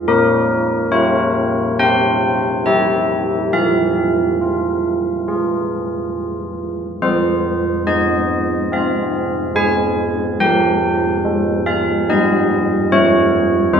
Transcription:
0.08 1.76 A#3 medium
0.08 0.89 A#4 medium
0.92 1.76 F4 soft
0.92 1.76 G4 soft
0.92 1.76 C#5 medium
1.79 3.49 C4 medium
1.79 2.63 G5 medium
2.66 3.49 E4 soft
2.66 3.49 G4 soft
2.66 3.50 E5 medium
3.53 6.98 F3 soft
3.53 6.12 F5 medium
4.41 5.27 F4 soft
5.28 6.98 F4 soft
5.28 6.98 G#4 soft
7.02 7.70 F3 medium
7.02 10.37 G#4 soft
7.02 7.84 C5 medium
7.87 8.55 G#3 soft
7.87 8.68 D#5 medium
8.72 9.40 C4 medium
8.72 9.54 F5 medium
9.55 10.23 G#3 medium
9.55 10.37 G#5 medium
10.40 11.08 F3 medium
10.40 13.71 A#4 soft
10.40 11.63 G5 medium
11.25 11.92 G#3 medium
11.66 12.07 F5 medium
12.09 12.76 G3 medium
12.09 12.89 D#5 medium
12.92 13.59 F3 medium
12.92 13.72 C#5 medium
13.73 13.79 E3 medium
13.73 13.79 A#4 soft
13.73 13.79 C5 medium

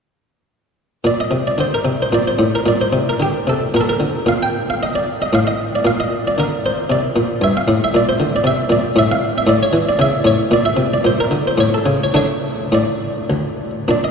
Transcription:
1.04 1.30 A#2 medium
1.04 1.19 D5 medium
1.20 1.47 D#5 medium
1.31 1.57 C3 medium
1.47 1.60 D5 medium
1.58 1.85 D3 medium
1.58 1.73 C5 medium
1.74 1.97 A#4 medium
1.85 2.11 C3 medium
2.02 2.14 C5 medium
2.12 2.38 A#2 medium
2.12 2.27 D5 medium
2.28 2.54 C5 medium
2.39 2.65 A2 medium
2.55 2.68 A#4 medium
2.66 2.92 A#2 medium
2.66 2.81 D5 medium
2.81 3.04 C5 medium
2.93 3.19 C3 medium
3.09 3.22 A#4 medium
3.20 3.46 D3 medium
3.20 3.48 G4 medium
3.47 3.72 C3 medium
3.47 3.71 A4 medium
3.74 3.99 A#2 medium
3.74 3.82 A#4 medium
3.81 3.88 A4 medium
3.89 4.22 A#4 medium
4.00 4.25 D3 medium
4.26 5.03 A#2 medium
4.26 4.41 F5 medium
4.43 4.68 G5 medium
4.70 4.82 F5 medium
4.83 4.95 D#5 medium
4.95 5.21 D5 medium
5.22 5.34 D#5 medium
5.33 5.70 A2 medium
5.33 5.47 F5 medium
5.47 5.69 D#5 medium
5.75 5.87 D5 medium
5.85 6.22 A#2 medium
5.85 5.99 F5 medium
6.00 6.25 D#5 medium
6.27 6.39 D5 medium
6.38 6.75 D3 medium
6.38 6.61 A#4 medium
6.66 6.87 C5 medium
6.90 7.14 C3 medium
6.90 7.42 D5 loud
7.16 7.40 A#2 medium
7.41 7.66 G2 medium
7.41 7.55 E5 loud
7.57 7.78 F5 medium
7.68 7.92 A2 medium
7.84 7.95 E5 medium
7.94 8.18 A#2 medium
7.94 8.07 D5 loud
8.09 8.33 C5 medium
8.20 8.43 D3 medium
8.36 8.46 D5 loud
8.44 8.68 C3 medium
8.44 8.67 E5 loud
8.69 8.94 A#2 medium
8.69 8.93 D5 medium
8.96 9.33 A2 medium
8.96 9.10 E5 loud
9.12 9.36 F5 loud
9.38 9.49 E5 medium
9.47 9.72 A2 medium
9.47 9.61 D5 loud
9.63 9.87 C#5 loud
9.73 9.98 E3 medium
9.89 10.00 D5 medium
9.99 10.24 C#3 medium
9.99 10.27 E5 loud
10.24 10.50 A2 medium
10.24 10.52 C#5 medium
10.51 10.76 A#2 medium
10.51 10.66 D5 loud
10.65 10.91 E5 loud
10.77 11.02 C3 medium
10.94 11.06 D5 medium
11.04 11.30 A#2 medium
11.04 11.19 C5 loud
11.20 11.46 A#4 medium
11.31 11.57 D3 medium
11.47 11.60 C5 medium
11.58 11.85 A2 medium
11.58 11.73 C#5 medium
11.74 11.98 A4 medium
11.86 12.14 C#3 medium
12.04 12.15 C#5 medium
12.14 12.55 D3 medium
12.14 12.61 A3 soft
12.14 12.61 D4 soft
12.14 12.74 C#5 loud
12.72 13.13 A2 medium
12.72 13.32 D5 medium
13.30 13.70 D2 medium
13.88 14.11 A#2 soft
13.88 14.11 D4 soft
13.88 14.03 D5 medium
14.04 14.11 D#5 medium

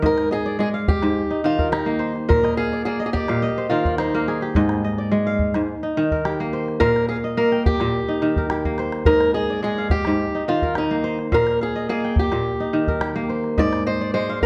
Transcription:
0.00 1.02 G#2 medium
0.00 0.52 D#4 medium
0.00 1.17 A#4 medium
0.00 0.31 D#5 medium
0.00 calabash thump medium
0.06 0.32 A#4 medium
0.18 calabash click soft
0.31 0.59 G#4 medium
0.31 1.38 D#5 medium
0.46 1.36 D5 medium
0.59 1.20 G#3 medium
0.59 0.68 G#4 medium
0.74 1.74 F5 medium
0.88 1.40 G4 medium
0.88 calabash thump medium
1.02 1.20 G#2 medium
1.02 calabash click soft
1.30 2.79 D#4 medium
1.44 2.33 D#3 medium
1.44 1.72 F4 medium
1.59 2.86 A#4 medium
1.59 calabash thump soft
1.72 2.12 D#4 medium
1.72 3.13 G4 medium
1.72 calabash click medium
1.86 2.86 A#3 medium
1.99 3.18 C5 medium
2.16 calabash click soft
2.29 3.28 A#2 medium
2.29 2.57 A#4 medium
2.29 calabash thump medium
2.43 2.79 D#5 medium
2.43 calabash click soft
2.57 2.83 G#4 medium
2.57 3.28 F5 medium
2.73 2.85 D5 medium
2.85 4.14 A#3 medium
2.85 3.05 G#4 medium
2.85 3.13 D5 medium
3.00 3.42 D#5 medium
3.06 3.13 G#4 medium
3.13 3.66 G4 medium
3.13 3.48 D5 medium
3.13 calabash thump medium
3.28 3.47 A#2 medium
3.28 4.29 F5 medium
3.28 calabash click soft
3.42 3.92 D#5 medium
3.58 3.99 C5 medium
3.70 4.59 D#3 medium
3.70 3.96 F4 medium
3.70 4.14 A#4 medium
3.85 4.62 D5 medium
3.85 calabash thump soft
3.98 4.38 D#4 medium
3.98 5.18 C5 medium
3.98 calabash click medium
4.14 6.07 A#3 medium
4.14 5.42 A#4 medium
4.28 5.64 G#4 medium
4.41 5.17 G4 medium
4.41 calabash click soft
4.55 5.54 G#2 medium
4.55 4.84 D#5 medium
4.55 calabash thump medium
4.69 calabash click soft
4.84 5.91 D#5 medium
4.98 5.89 D5 medium
5.11 5.72 G#3 medium
5.27 6.26 F5 medium
5.39 calabash thump medium
5.54 5.72 G#2 medium
5.54 calabash click soft
5.83 7.45 D#4 medium
5.97 6.85 D#3 medium
6.11 7.39 A#4 medium
6.11 calabash thump soft
6.25 7.66 G4 medium
6.25 calabash click medium
6.40 7.37 A#3 medium
6.53 7.72 C5 medium
6.68 calabash click soft
6.80 7.79 A#2 medium
6.80 7.08 A#4 loud
6.80 7.09 F5 medium
6.80 calabash thump medium
6.80 calabash click soft
6.96 calabash click soft
7.09 7.16 G#4 medium
7.09 8.09 F5 medium
7.24 8.31 D#5 medium
7.37 8.65 A#3 medium
7.37 7.66 A#4 medium
7.52 8.45 G5 medium
7.52 calabash click soft
7.66 8.46 G4 medium
7.66 calabash thump medium
7.80 7.98 A#2 medium
7.80 calabash click soft
7.94 calabash click soft
8.08 9.56 D#4 medium
8.22 9.11 D#3 medium
8.22 calabash click soft
8.36 9.65 A#4 soft
8.36 calabash thump soft
8.50 9.13 G4 medium
8.50 calabash click medium
8.65 10.58 A#3 medium
8.65 calabash thump soft
8.78 9.98 C5 medium
8.78 calabash click soft
8.92 calabash click soft
9.06 10.06 G#2 medium
9.06 9.34 A#4 loud
9.06 9.34 D#5 medium
9.06 calabash thump medium
9.21 calabash click soft
9.34 9.61 G#4 medium
9.34 10.42 D#5 medium
9.50 10.41 D5 medium
9.63 10.24 G#3 medium
9.63 9.91 G#4 medium
9.78 10.78 F5 medium
9.90 10.43 G4 medium
9.90 calabash thump medium
10.05 10.24 G#2 medium
10.05 calabash click soft
10.35 11.97 D#4 soft
10.48 11.37 D#3 medium
10.48 10.77 F4 medium
10.62 11.90 A#4 medium
10.62 calabash thump soft
10.75 11.17 D#4 medium
10.75 12.17 G4 medium
10.75 calabash click medium
10.91 11.89 A#3 medium
11.04 12.23 C5 medium
11.19 calabash click soft
11.32 12.31 A#2 medium
11.32 11.59 A#4 loud
11.32 11.61 F5 medium
11.32 calabash thump medium
11.47 calabash click soft
11.61 11.89 G#4 medium
11.61 12.61 F5 medium
11.76 12.83 D#5 medium
11.89 13.15 A#3 medium
11.89 12.18 G#4 medium
12.04 12.97 G5 medium
12.16 13.27 G4 medium
12.16 calabash thump medium
12.32 12.50 A#2 medium
12.32 calabash click soft
12.60 14.07 D#4 medium
12.73 13.63 D#3 medium
12.88 14.15 A#4 medium
12.88 calabash thump soft
13.01 13.64 G4 medium
13.01 calabash click medium
13.16 14.45 A#3 medium
13.29 14.45 C5 medium
13.44 calabash click soft
13.58 14.45 G#2 medium
13.58 13.86 D5 loud
13.58 13.86 D#5 medium
13.58 calabash thump medium
13.73 calabash click soft
13.86 14.13 C5 loud
13.86 14.45 D#5 medium
14.01 14.45 D5 medium
14.14 14.45 G#3 medium
14.14 14.42 C5 medium
14.29 14.45 F5 medium

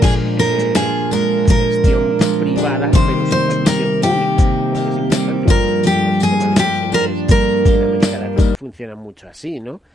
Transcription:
0.00 1.48 A#2 medium
0.00 0.74 F3 medium
0.00 0.38 F3 medium
0.00 2.52 G#3 medium
0.00 1.12 A#3 medium
0.00 1.84 A#3 soft
0.00 0.75 D4 medium
0.00 1.11 D4 soft
0.00 2.52 D4 medium
0.00 2.53 F4 medium
0.00 2.93 G#4 medium
0.00 0.13 G#4 medium
0.00 kick loud
0.00 crash medium
0.00 tambourine soft
0.00 shaker medium
0.04 2.54 A#4 medium
0.39 1.47 F3 medium
0.39 0.75 A#4 medium
0.39 tambourine medium
0.39 shaker soft
0.59 snare soft
0.59 shaker medium
0.75 2.18 F3 medium
0.75 1.84 D4 medium
0.75 1.12 G#4 medium
0.75 snare loud
0.75 tambourine medium
0.75 shaker medium
1.11 2.20 G#3 medium
1.11 2.55 D4 medium
1.11 1.46 A#4 medium
1.11 tambourine medium
1.11 shaker medium
1.47 3.02 A#2 medium
1.47 2.92 F3 medium
1.47 2.95 A#4 medium
1.47 kick medium
1.47 tambourine soft
1.47 shaker medium
1.84 4.41 A#3 medium
1.84 2.56 D4 medium
1.84 kick medium
1.84 tambourine soft
1.84 shaker soft
2.19 3.01 F3 medium
2.19 3.02 G#3 medium
2.19 snare loud
2.19 tambourine medium
2.19 shaker medium
2.56 2.93 G#3 medium
2.56 3.01 D4 medium
2.56 2.94 D4 medium
2.56 2.94 F4 medium
2.56 2.94 G4 medium
2.56 tambourine medium
2.56 shaker soft
2.92 4.37 C3 medium
2.92 5.47 D#3 medium
2.92 5.43 G3 medium
2.92 5.43 C4 medium
2.92 5.44 D#4 soft
2.92 5.84 G4 medium
2.92 5.45 A#4 medium
2.92 3.31 C5 medium
2.92 kick loud
2.92 tambourine soft
2.92 shaker medium
3.29 4.38 A#3 medium
3.29 3.67 C5 loud
3.29 tambourine medium
3.29 shaker soft
3.50 snare soft
3.50 shaker medium
3.65 5.10 G3 medium
3.65 4.74 G4 medium
3.65 4.01 A#4 medium
3.65 snare loud
3.65 tambourine medium
3.65 shaker medium
4.02 5.10 C4 medium
4.02 5.56 D#4 medium
4.02 5.50 G4 loud
4.02 tambourine soft
4.02 shaker medium
4.38 5.55 C3 medium
4.38 6.21 A#3 medium
4.38 kick medium
4.38 shaker medium
4.75 7.65 A#3 medium
4.75 5.87 G4 medium
4.75 tambourine soft
4.75 shaker soft
5.10 6.56 G3 medium
5.10 5.56 C4 medium
5.10 snare loud
5.10 tambourine medium
5.10 shaker medium
5.45 5.82 G2 medium
5.45 8.33 F3 medium
5.45 5.83 F3 medium
5.45 8.34 D4 medium
5.45 8.35 F4 medium
5.45 kick loud
5.45 tambourine soft
5.45 shaker soft
5.50 8.35 A#4 medium
5.50 5.86 A#4 loud
5.83 7.27 G2 medium
5.83 8.46 F3 medium
5.83 8.55 G4 medium
5.83 6.23 G4 medium
5.83 tambourine soft
5.83 shaker medium
6.20 7.30 A#3 medium
6.20 6.56 G#4 loud
6.20 tambourine soft
6.20 shaker soft
6.40 snare soft
6.40 shaker medium
6.56 7.99 F3 medium
6.56 7.65 G4 medium
6.56 6.92 G4 medium
6.56 snare loud
6.56 tambourine medium
6.56 shaker medium
6.92 8.55 D4 medium
6.92 8.01 D4 medium
6.92 7.04 A#4 loud
6.92 tambourine soft
6.92 shaker medium
7.28 8.36 G2 medium
7.28 8.39 A#3 medium
7.28 8.55 A#4 loud
7.28 kick medium
7.28 shaker medium
7.65 8.55 A#3 medium
7.65 8.55 G4 medium
7.65 kick loud
7.65 tambourine soft
7.65 shaker soft
8.00 8.45 F3 medium
8.00 8.55 D4 medium
8.00 snare loud
8.00 tambourine medium
8.00 shaker medium
8.36 8.55 G2 medium
8.36 8.55 G3 medium
8.36 8.55 A#3 medium
8.36 8.55 D4 medium
8.36 8.55 D#4 medium
8.36 8.55 A#4 medium
8.36 kick loud
8.36 tambourine soft
8.36 shaker soft

